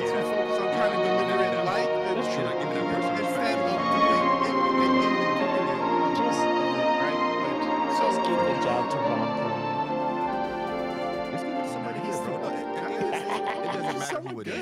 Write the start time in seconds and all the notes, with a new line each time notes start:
Already playing: D#2 A#2 D#3 F#3 A#3 F#4 A#4 D#5
0.14 A#3 F#4
0.56 A#2
0.96 A#3
1.37 F#4
1.76 A#3 A#4
2.17 A#2 C5
2.41 A#2
2.50 F4
2.57 A#1 C#3 F3 C#4 F4 A#4 F5
2.98 F4 C5
3.38 C#4 C#5
3.78 F2 A#3 C#4 D#5 C#6
4.18 C#3 C4 G4 C#5 C6
4.59 F4 C5
4.99 C#3 D#4 D#5
5.39 F2 A3 C#4 C#5 A5
5.79 A#1 F3 A#3 F4 A#4 A#5
6.20 F4 D#5
6.61 C4 C#4
7.01 F2 A#3 C4 C6
7.42 A#3 C#4 D#4 G4 C#5 A#5
7.83 C#4 F4
8.23 C2 C#4 F4 C5
8.63 F2 D#4 C#5
8.87 D3
8.92 C4
8.96 F4
9.00 C4 F4 D5 A5
9.04 D2 F3 A3 C4 A5
9.46 F4 A4
9.87 C4 D4 F4 C5
10.28 A2 G3 G4 D5 G5
10.68 F3 C4 D4 A4 F5
11.11 F4
11.54 C4 A4
11.98 A2 A3 C5 A5
12.24 G2
12.29 A#3
12.33 D4
12.38 D3 A#3 G4
12.42 G1 G2 G3 A#4 G5
12.86 D4
13.30 A#3 D5
13.74 D3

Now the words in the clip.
Yeah, too focused on trying to not deliver it that much- like uh, You're not giving that you're- person respect instead either by of doing doing that. it, Yeah. the, in the doing it of, Just- of, of it, right? Like, so Just give the me- job to Ron Perlman. Just give it to somebody Nah, he's good, bro. No, old. At the end of the day, it doesn't matter who someone it good.